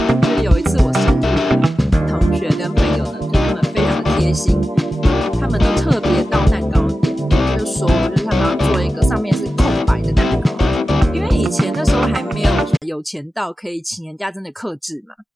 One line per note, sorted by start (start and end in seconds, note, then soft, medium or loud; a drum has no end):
0.00 0.10 E5 medium
0.09 0.21 C3 medium
0.09 0.19 A#3 medium
0.09 closed hi-hat medium
0.22 0.33 A#3 medium
0.22 0.37 D4 medium
0.22 0.38 D4 medium
0.22 0.37 E4 medium
0.22 0.38 G4 medium
0.22 0.38 A#4 medium
0.22 0.38 E5 medium
0.22 muted fingered electric bass stroke soft
0.22 snare loud
0.37 0.49 C2 medium
0.37 0.51 C3 medium
0.37 0.51 G3 medium
0.37 muted clean electric guitar stroke soft
0.37 closed hi-hat medium
0.51 0.66 D4 medium
0.51 0.66 E4 medium
0.51 kick loud
0.51 open hi-hat medium
0.66 0.78 E2 loud
0.66 0.75 G3 medium
0.66 closed hi-hat medium
0.78 0.92 C3 loud
0.78 0.85 D4 soft
0.78 0.85 E4 soft
0.78 muted clean electric guitar stroke soft
0.78 kick loud
0.78 closed hi-hat loud
0.94 1.08 C3 medium
0.94 1.04 G3 medium
0.94 1.08 G3 medium
0.94 1.09 D4 medium
0.94 1.08 G4 medium
0.94 1.08 A#4 medium
0.94 1.08 E5 medium
0.94 closed hi-hat medium
1.07 1.21 C3 medium
1.07 1.22 A#3 medium
1.07 1.18 A#3 medium
1.07 1.22 D4 medium
1.07 1.22 E4 medium
1.07 kick medium
1.07 closed hi-hat medium
1.22 1.35 C2 medium
1.22 1.34 D4 medium
1.22 1.34 G4 medium
1.22 1.34 A#4 medium
1.22 1.33 E5 medium
1.22 closed hi-hat medium
1.36 1.51 D4 medium
1.36 1.52 G4 medium
1.36 1.52 A#4 medium
1.36 1.52 E5 loud
1.36 muted clean electric guitar stroke soft
1.36 snare medium
1.50 1.63 C3 loud
1.50 1.60 G3 medium
1.50 1.64 A#3 medium
1.50 1.64 D4 medium
1.50 1.64 E4 medium
1.64 1.74 E3 medium
1.64 snare medium
1.78 1.91 D2 medium
1.78 1.92 C3 medium
1.78 1.93 G3 medium
1.78 snare medium
1.92 2.18 D#2 loud
1.92 2.07 D#3 medium
1.92 12.77 G3 medium
1.92 6.44 A#3 medium
1.92 6.44 D4 medium
1.92 6.43 F4 medium
1.92 kick loud
1.92 closed hi-hat loud
2.07 2.13 D4 soft
2.07 2.13 F4 soft
2.07 closed hi-hat soft
2.20 2.34 D#2 medium
2.20 2.35 G3 medium
2.20 2.36 D4 medium
2.20 2.36 F4 medium
2.20 kick medium
2.20 closed hi-hat medium
2.36 closed hi-hat medium
2.50 2.64 D4 medium
2.50 2.64 F4 medium
2.50 snare loud
2.64 2.77 D#3 medium
2.64 closed hi-hat medium
2.77 3.03 D2 medium
2.77 2.92 A#3 medium
2.77 2.92 D4 medium
2.77 2.93 D#4 medium
2.77 2.92 F4 medium
2.77 2.93 G4 medium
2.77 2.93 D5 loud
2.77 kick loud
2.77 closed hi-hat medium
2.93 closed hi-hat medium
3.05 3.12 D4 soft
3.05 3.12 F4 soft
3.05 closed hi-hat medium
3.21 3.34 D#3 medium
3.21 muted fingered electric bass stroke soft
3.21 closed hi-hat medium
3.34 3.48 C2 medium
3.34 3.49 G3 medium
3.34 3.49 A#3 medium
3.34 3.49 D4 medium
3.34 3.50 D#4 medium
3.34 3.49 F4 medium
3.34 3.50 G4 medium
3.34 3.50 D#5 medium
3.34 kick medium
3.34 closed hi-hat medium
3.49 closed hi-hat medium
3.62 muted fingered electric bass stroke soft
3.62 snare loud
3.77 3.89 D2 medium
3.77 3.91 G3 medium
3.77 3.98 A#3 medium
3.77 3.91 D4 medium
3.77 3.97 D#4 medium
3.77 3.91 F4 medium
3.77 3.97 G4 medium
3.77 3.97 D5 medium
3.77 closed hi-hat soft
3.91 closed hi-hat medium
4.06 4.18 D2 medium
4.06 4.18 D#3 medium
4.06 4.17 A#3 medium
4.06 4.17 D#4 medium
4.06 4.17 G4 medium
4.06 4.16 D5 medium
4.06 closed hi-hat medium
4.19 4.33 D#2 medium
4.19 4.34 D#3 medium
4.19 closed hi-hat loud
4.34 4.40 D4 soft
4.34 4.40 F4 soft
4.34 closed hi-hat soft
4.47 4.62 D2 medium
4.47 4.63 G3 medium
4.47 4.63 D4 medium
4.47 4.63 F4 medium
4.47 kick medium
4.47 closed hi-hat medium
4.63 closed hi-hat medium
4.76 4.91 D4 medium
4.76 4.91 F4 medium
4.76 snare loud
4.91 5.04 D#3 medium
4.91 muted fingered electric bass stroke soft
4.91 closed hi-hat medium
5.03 5.19 C2 medium
5.03 5.25 A#3 medium
5.03 5.20 D4 medium
5.03 5.25 D#4 medium
5.03 5.20 F4 medium
5.03 5.25 G4 medium
5.03 5.26 D5 medium
5.03 kick loud
5.03 closed hi-hat medium
5.21 closed hi-hat medium
5.33 5.59 A#1 medium
5.33 5.40 D4 soft
5.33 5.39 F4 soft
5.33 closed hi-hat medium
5.48 5.61 D#3 medium
5.48 closed hi-hat medium
5.60 5.77 G3 medium
5.60 5.76 A#3 medium
5.60 5.77 D4 medium
5.60 5.77 D#4 medium
5.60 5.77 F4 medium
5.60 5.77 G4 medium
5.60 5.77 D#5 medium
5.60 kick medium
5.60 snare soft
5.60 closed hi-hat medium
5.77 5.89 C2 loud
5.77 closed hi-hat medium
5.90 muted fingered electric bass stroke soft
5.90 snare loud
6.04 6.17 D2 medium
6.04 6.18 G3 medium
6.04 6.18 A#3 medium
6.04 6.19 D4 medium
6.04 6.18 D#4 medium
6.04 6.19 F4 medium
6.04 6.18 G4 medium
6.04 6.18 D5 medium
6.04 closed hi-hat medium
6.18 closed hi-hat medium
6.33 6.45 C#2 medium
6.33 6.47 D#3 medium
6.33 6.44 A#3 soft
6.33 6.44 D#4 medium
6.33 6.44 G4 medium
6.33 6.44 D5 medium
6.33 closed hi-hat medium
6.45 6.72 D2 loud
6.45 6.62 D3 medium
6.45 10.97 A3 medium
6.45 8.72 C4 medium
6.45 10.97 E4 medium
6.45 kick loud
6.45 closed hi-hat medium
6.61 6.68 C4 soft
6.61 6.68 E4 soft
6.61 closed hi-hat soft
6.75 6.89 D2 loud
6.75 6.90 G3 medium
6.75 6.90 C4 medium
6.75 6.90 E4 medium
6.75 kick medium
6.75 closed hi-hat medium
6.89 closed hi-hat medium
7.03 7.19 C4 medium
7.03 7.19 E4 medium
7.03 snare loud
7.17 7.32 D3 medium
7.17 closed hi-hat medium
7.31 7.57 C2 medium
7.31 7.52 C4 medium
7.31 7.47 C4 medium
7.31 7.52 E4 medium
7.31 7.48 E4 medium
7.31 7.52 G4 medium
7.31 7.53 D5 loud
7.31 kick loud
7.31 closed hi-hat medium
7.47 closed hi-hat medium
7.59 7.67 C4 soft
7.59 7.67 E4 medium
7.59 closed hi-hat medium
7.75 7.89 D3 medium
7.75 muted fingered electric bass stroke soft
7.75 closed hi-hat medium
7.88 8.03 A#1 medium
7.88 8.04 G3 medium
7.88 8.04 C4 medium
7.88 8.04 E4 medium
7.88 8.04 G4 medium
7.88 8.04 E5 loud
7.88 kick medium
7.88 snare soft
7.88 closed hi-hat medium
8.03 closed hi-hat soft
8.16 muted fingered electric bass stroke soft
8.16 snare loud
8.31 8.44 C2 medium
8.31 8.46 G3 medium
8.31 8.46 C4 medium
8.31 8.53 C4 medium
8.31 8.52 E4 medium
8.31 8.46 E4 medium
8.31 8.52 G4 medium
8.31 8.52 D5 medium
8.31 closed hi-hat medium
8.45 closed hi-hat medium
8.60 8.73 C#2 medium
8.60 8.73 D3 medium
8.60 8.72 C4 medium
8.60 8.71 E4 medium
8.60 8.71 G4 medium
8.60 8.71 D5 medium
8.60 closed hi-hat medium
8.73 8.87 D2 medium
8.73 8.89 D3 medium
8.73 11.00 B3 medium
8.73 closed hi-hat medium
8.89 8.95 C4 soft
8.89 8.95 E4 soft
8.89 closed hi-hat soft
9.02 9.16 C2 medium
9.02 9.18 G3 medium
9.02 9.18 C4 medium
9.02 9.18 E4 medium
9.02 kick medium
9.02 closed hi-hat medium
9.16 closed hi-hat medium
9.31 9.46 C4 medium
9.31 9.47 E4 medium
9.31 snare loud
9.46 9.60 D3 medium
9.46 muted fingered electric bass stroke soft
9.46 snare soft
9.46 closed hi-hat medium
9.59 9.73 A#1 medium
9.59 9.80 C4 medium
9.59 9.75 C4 medium
9.59 9.80 E4 loud
9.59 9.75 E4 medium
9.59 9.80 G4 medium
9.59 9.81 D5 medium
9.59 kick loud
9.59 open hi-hat medium
9.75 closed hi-hat medium
9.87 10.13 A1 medium
9.87 9.95 C4 soft
9.87 9.95 E4 soft
9.87 kick medium
9.87 closed hi-hat medium
10.04 10.17 D3 medium
10.04 closed hi-hat medium
10.17 10.32 G3 medium
10.17 10.32 C4 medium
10.17 10.32 E4 medium
10.17 10.32 G4 medium
10.17 10.32 E5 loud
10.17 kick medium
10.17 closed hi-hat medium
10.31 10.44 A#1 medium
10.31 closed hi-hat medium
10.45 snare loud
10.59 10.72 C2 medium
10.59 10.74 G3 medium
10.59 10.80 C4 medium
10.59 10.74 C4 medium
10.59 10.80 E4 medium
10.59 10.74 E4 medium
10.59 10.79 G4 medium
10.59 10.79 D5 medium
10.59 kick medium
10.59 closed hi-hat soft
10.73 closed hi-hat medium
10.88 11.01 D2 medium
10.88 11.03 D3 medium
10.88 11.00 C4 soft
10.88 11.00 E4 medium
10.88 11.00 G4 medium
10.88 10.99 D5 medium
10.88 closed hi-hat medium
11.02 11.27 D#2 medium
11.02 11.12 D#3 medium
11.02 12.77 A#3 medium
11.02 12.77 D4 medium
11.02 12.77 F4 medium
11.02 kick loud
11.02 closed hi-hat loud
11.17 11.23 D4 soft
11.17 11.23 F4 soft
11.17 closed hi-hat soft
11.30 11.44 D#2 medium
11.30 11.46 G3 medium
11.30 11.46 D4 medium
11.30 11.46 F4 medium
11.30 muted clean electric guitar stroke soft
11.30 kick medium
11.30 closed hi-hat medium
11.45 11.55 F3 medium
11.45 closed hi-hat medium
11.59 11.70 G3 medium
11.59 11.74 D4 medium
11.59 11.74 F4 medium
11.59 snare loud
11.74 11.88 D#3 medium
11.74 muted clean electric guitar stroke soft
11.74 closed hi-hat medium
11.87 12.13 D2 medium
11.87 12.03 D4 medium
11.87 12.02 D4 medium
11.87 12.03 F4 medium
11.87 12.03 G4 medium
11.87 12.03 A#4 medium
11.87 12.03 D5 medium
11.87 kick medium
11.87 closed hi-hat medium
12.03 12.12 A#3 medium
12.03 closed hi-hat medium
12.15 12.26 C4 medium
12.15 12.22 D4 soft
12.15 12.22 F4 soft
12.15 closed hi-hat medium
12.31 12.45 D#3 medium
12.31 muted clean electric guitar stroke soft
12.31 muted fingered electric bass stroke soft
12.31 closed hi-hat medium
12.44 12.58 C2 medium
12.44 12.59 G3 medium
12.44 12.59 D4 medium
12.44 12.60 F4 medium
12.44 12.59 G4 medium
12.44 12.60 A#4 medium
12.44 12.60 F5 medium
12.44 kick medium
12.44 closed hi-hat medium
12.59 12.68 D4 medium
12.59 closed hi-hat medium
12.73 muted fingered electric bass stroke soft
12.73 snare loud